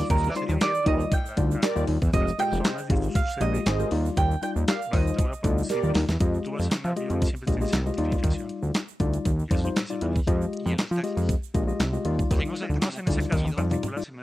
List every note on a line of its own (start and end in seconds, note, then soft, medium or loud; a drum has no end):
0.00 0.26 G3 medium
0.00 0.26 D#4 medium
0.00 0.26 F4 medium
0.00 0.26 D5 medium
0.10 0.28 D#2 loud
0.10 0.30 A#4 medium
0.10 kick loud
0.10 closed hi-hat medium
0.10 shaker medium
0.24 shaker soft
0.30 0.36 D5 medium
0.35 0.65 G3 medium
0.35 0.66 D#4 medium
0.35 0.66 F4 medium
0.35 0.43 C5 medium
0.35 0.66 D5 medium
0.35 closed hi-hat medium
0.35 shaker medium
0.49 0.58 D#2 medium
0.49 shaker medium
0.61 0.72 G4 medium
0.61 0.72 A#4 medium
0.61 0.72 D5 medium
0.61 0.85 D5 medium
0.61 snare loud
0.61 clap medium
0.61 closed hi-hat medium
0.61 shaker medium
0.74 shaker medium
0.86 1.04 D#2 loud
0.86 1.16 G3 medium
0.86 1.16 D#4 medium
0.86 1.16 F4 medium
0.86 1.16 D5 medium
0.86 1.13 D#5 medium
0.86 kick loud
0.86 closed hi-hat medium
1.00 shaker medium
1.12 1.85 G5 medium
1.12 kick loud
1.12 closed hi-hat loud
1.12 shaker medium
1.26 shaker medium
1.37 1.55 D2 medium
1.37 1.59 G3 medium
1.37 1.60 D#4 medium
1.37 1.60 F4 medium
1.37 1.60 D5 medium
1.37 kick medium
1.37 closed hi-hat medium
1.37 shaker medium
1.51 shaker medium
1.62 1.84 G4 loud
1.62 1.84 A#4 loud
1.62 1.84 D5 loud
1.62 snare loud
1.62 clap loud
1.62 closed hi-hat medium
1.62 shaker medium
1.75 1.85 D#2 medium
1.75 1.98 G3 medium
1.75 1.98 D#4 medium
1.75 1.98 F4 medium
1.75 1.98 D5 medium
1.75 shaker medium
1.87 1.98 D#2 medium
1.87 open hi-hat medium
2.02 2.10 E2 medium
2.02 kick loud
2.02 shaker medium
2.13 2.32 F1 loud
2.13 2.29 G#3 medium
2.13 2.29 F4 medium
2.13 2.29 G4 medium
2.13 2.40 D#5 medium
2.13 2.29 D#5 medium
2.13 kick loud
2.13 closed hi-hat medium
2.13 shaker medium
2.28 shaker soft
2.39 2.69 G#3 medium
2.39 2.69 F4 medium
2.39 2.69 G4 medium
2.39 2.69 D#5 medium
2.39 2.87 G5 loud
2.39 closed hi-hat medium
2.39 shaker medium
2.52 2.61 F1 loud
2.52 shaker medium
2.64 2.76 G#4 medium
2.64 2.76 C5 medium
2.64 2.76 D#5 medium
2.64 snare loud
2.64 clap medium
2.64 closed hi-hat medium
2.64 shaker medium
2.78 shaker medium
2.89 3.08 G#1 loud
2.89 3.20 G#3 medium
2.89 3.20 F4 medium
2.89 3.20 G4 medium
2.89 3.20 F5 medium
2.89 kick loud
2.89 closed hi-hat medium
3.04 shaker medium
3.15 3.42 F5 loud
3.15 kick loud
3.15 closed hi-hat loud
3.15 shaker medium
3.29 shaker medium
3.40 3.59 A#1 loud
3.40 3.63 G#3 medium
3.40 3.63 F4 medium
3.40 3.63 G4 medium
3.40 3.63 D#5 medium
3.40 3.88 D#5 loud
3.40 closed hi-hat medium
3.40 shaker medium
3.54 shaker medium
3.66 3.84 G#1 loud
3.66 3.88 G#4 loud
3.66 3.88 C5 loud
3.66 3.88 D#5 loud
3.66 snare loud
3.66 clap medium
3.66 closed hi-hat medium
3.66 shaker medium
3.79 3.91 G#3 medium
3.79 3.91 F4 medium
3.79 3.92 G4 medium
3.79 3.92 A#4 medium
3.79 shaker medium
3.91 4.10 D#2 medium
3.91 4.33 G3 medium
3.91 4.33 D#4 medium
3.91 4.33 F4 medium
3.91 4.33 D5 medium
3.91 open hi-hat medium
4.06 shaker medium
4.17 4.35 D#2 loud
4.17 4.42 G5 loud
4.17 kick loud
4.17 closed hi-hat medium
4.17 shaker medium
4.31 shaker soft
4.42 4.72 G3 medium
4.42 4.72 D#4 medium
4.42 4.72 F4 medium
4.42 4.73 D5 medium
4.42 4.50 G5 loud
4.42 closed hi-hat medium
4.42 shaker medium
4.56 4.64 D#2 medium
4.56 shaker medium
4.68 4.79 G4 medium
4.68 4.79 A#4 medium
4.68 4.79 D5 medium
4.68 4.92 F5 medium
4.68 snare loud
4.68 clap medium
4.68 closed hi-hat medium
4.68 shaker medium
4.82 shaker medium
4.93 5.11 D#2 medium
4.93 5.23 G3 medium
4.93 5.23 D#4 medium
4.93 5.23 F4 medium
4.93 5.24 C5 medium
4.93 5.66 D#5 medium
4.93 kick loud
4.93 open hi-hat medium
5.07 shaker medium
5.18 kick loud
5.18 closed hi-hat loud
5.18 shaker medium
5.33 shaker medium
5.44 5.62 D2 loud
5.44 5.66 G3 medium
5.44 5.67 D#4 medium
5.44 5.67 F4 medium
5.44 5.67 D5 medium
5.44 kick medium
5.44 closed hi-hat medium
5.44 shaker medium
5.58 shaker medium
5.69 5.91 G4 loud
5.69 5.91 A#4 loud
5.69 5.91 D5 loud
5.69 snare medium
5.69 closed hi-hat medium
5.69 shaker medium
5.83 5.92 D#2 medium
5.83 6.05 G3 medium
5.83 6.05 D#4 medium
5.83 6.05 F4 medium
5.83 6.05 D5 loud
5.83 shaker medium
5.94 6.05 D#2 medium
5.94 snare loud
5.94 open hi-hat medium
6.09 6.17 E2 medium
6.09 snare loud
6.09 shaker medium
6.20 6.39 F2 loud
6.20 6.65 G#3 medium
6.20 6.65 F4 medium
6.20 6.65 G4 medium
6.20 6.66 D#5 medium
6.20 kick loud
6.20 closed hi-hat medium
6.20 shaker medium
6.34 shaker soft
6.46 closed hi-hat medium
6.59 6.68 F2 loud
6.59 shaker soft
6.71 6.77 F3 soft
6.71 snare loud
6.71 clap medium
6.71 closed hi-hat medium
6.71 shaker medium
6.85 6.93 F3 medium
6.85 shaker medium
6.96 7.26 G#3 medium
6.96 7.27 F4 medium
6.96 7.27 G4 medium
6.96 7.27 D#5 medium
6.96 closed hi-hat medium
6.96 shaker soft
7.10 7.28 F2 medium
7.10 closed hi-hat medium
7.10 shaker soft
7.22 kick loud
7.22 closed hi-hat medium
7.22 shaker medium
7.36 shaker medium
7.47 7.66 A#1 medium
7.47 7.55 G#3 medium
7.47 7.55 F4 medium
7.47 7.55 G4 medium
7.47 7.55 D#5 medium
7.47 kick medium
7.47 closed hi-hat medium
7.47 shaker soft
7.61 7.75 G#3 medium
7.61 7.75 F4 medium
7.61 7.75 G4 medium
7.61 7.75 D#5 medium
7.61 shaker medium
7.73 7.91 C2 medium
7.73 snare loud
7.73 clap medium
7.73 closed hi-hat medium
7.73 shaker medium
7.86 7.98 G#3 medium
7.86 7.97 F4 medium
7.86 7.98 G4 medium
7.86 7.99 D#5 medium
7.86 shaker soft
7.98 8.16 D#2 medium
7.98 8.80 G3 medium
7.98 8.80 D#4 medium
7.98 8.80 F4 medium
7.98 8.80 D5 loud
7.98 closed hi-hat medium
8.12 kick medium
8.12 shaker soft
8.24 8.33 D#2 loud
8.24 kick medium
8.24 closed hi-hat medium
8.24 shaker medium
8.38 shaker soft
8.49 closed hi-hat medium
8.63 8.71 D2 medium
8.63 shaker soft
8.74 snare loud
8.74 clap medium
8.74 closed hi-hat medium
8.74 shaker medium
8.88 shaker medium
9.00 9.18 D2 medium
9.00 9.30 G3 medium
9.00 9.30 D#4 medium
9.00 9.30 F4 medium
9.00 9.30 D5 medium
9.00 kick medium
9.00 closed hi-hat medium
9.00 shaker soft
9.13 closed hi-hat medium
9.13 shaker medium
9.25 9.44 D#2 medium
9.25 kick loud
9.25 closed hi-hat medium
9.25 shaker medium
9.39 shaker soft
9.50 9.69 F2 medium
9.50 9.58 G3 medium
9.50 9.59 D#4 medium
9.50 9.59 F4 medium
9.50 9.59 D5 medium
9.50 kick medium
9.50 closed hi-hat medium
9.50 shaker medium
9.64 9.78 G3 medium
9.64 9.79 D#4 medium
9.64 9.79 F4 medium
9.64 9.79 C5 medium
9.64 shaker medium
9.76 snare loud
9.76 clap medium
9.76 closed hi-hat medium
9.76 shaker medium
9.89 10.12 G3 medium
9.89 10.12 D#4 medium
9.89 10.12 F4 medium
9.89 10.12 D5 medium
9.89 shaker soft
10.01 10.20 E2 medium
10.01 closed hi-hat medium
10.16 kick medium
10.16 shaker soft
10.27 10.45 F2 loud
10.27 10.72 G#3 medium
10.27 10.72 F4 medium
10.27 10.72 G4 medium
10.27 10.72 D#5 medium
10.27 kick loud
10.27 closed hi-hat medium
10.27 shaker medium
10.41 shaker soft
10.53 closed hi-hat medium
10.66 10.74 F2 loud
10.66 shaker soft
10.78 10.83 F3 soft
10.78 snare loud
10.78 clap medium
10.78 closed hi-hat medium
10.78 shaker medium
10.91 11.00 F3 medium
10.91 shaker medium
11.03 11.33 G#3 medium
11.03 11.33 F4 medium
11.03 11.33 G4 medium
11.03 11.34 D#5 medium
11.03 closed hi-hat medium
11.03 shaker soft
11.17 11.35 F2 medium
11.17 closed hi-hat medium
11.17 shaker medium
11.29 kick loud
11.29 closed hi-hat medium
11.29 shaker medium
11.43 shaker medium
11.54 11.73 A#1 medium
11.54 11.62 G#3 medium
11.54 11.62 F4 medium
11.54 11.62 G4 medium
11.54 11.62 D#5 medium
11.54 kick medium
11.54 closed hi-hat medium
11.54 shaker soft
11.67 11.82 G#3 medium
11.67 11.82 F4 medium
11.67 11.82 G4 medium
11.67 11.82 D#5 medium
11.67 shaker medium
11.80 11.98 C2 medium
11.80 snare loud
11.80 clap medium
11.80 closed hi-hat medium
11.80 shaker medium
11.93 12.05 G#3 medium
11.93 12.04 F4 medium
11.93 12.05 G4 medium
11.93 12.05 D#5 medium
11.93 shaker soft
12.05 12.23 D#2 medium
12.05 12.87 G3 medium
12.05 12.87 D#4 medium
12.05 12.87 F4 medium
12.05 12.87 D5 loud
12.05 closed hi-hat medium
12.19 kick medium
12.19 shaker soft
12.31 12.40 D#2 loud
12.31 kick loud
12.31 closed hi-hat medium
12.31 shaker medium
12.45 shaker soft
12.56 closed hi-hat medium
12.70 12.78 D2 medium
12.70 shaker soft
12.82 snare loud
12.82 clap medium
12.82 closed hi-hat medium
12.82 shaker medium
12.96 shaker medium
13.07 13.25 D2 medium
13.07 13.37 G3 medium
13.07 13.37 D#4 medium
13.07 13.37 F4 medium
13.07 13.37 D5 medium
13.07 kick loud
13.07 closed hi-hat medium
13.07 shaker soft
13.20 closed hi-hat medium
13.20 shaker medium
13.32 13.50 D#2 loud
13.32 kick loud
13.32 closed hi-hat medium
13.32 high tom medium
13.32 shaker medium
13.46 high tom medium
13.46 shaker medium
13.57 13.76 F2 medium
13.57 13.65 G3 medium
13.57 13.65 D#4 medium
13.57 13.66 F4 medium
13.57 13.66 D5 medium
13.57 closed hi-hat medium
13.57 shaker medium
13.71 13.85 G3 medium
13.71 13.85 D#4 medium
13.71 13.85 F4 medium
13.71 13.86 D5 medium
13.71 closed hi-hat medium
13.71 mid tom medium
13.71 shaker medium
13.83 closed hi-hat medium
13.83 mid tom medium
13.83 shaker medium
13.96 14.04 G3 medium
13.96 14.04 D#4 medium
13.96 14.04 F4 medium
13.96 14.04 D5 medium
13.96 shaker soft